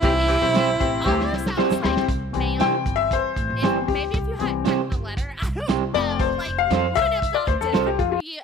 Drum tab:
HH |x-x-x-x---------|x-x-x-x-x-x-x-o-|x-x-x-x-x-x-x-x-|x-x-x-x-x-x-x-x-|
SD |----o---oooooooo|----o-------o---|----o-------o---|----o------oo---|
BD |o-----o-o-------|o-----o-o-o---o-|o-----o-o-o-----|o-----o-o-o---o-|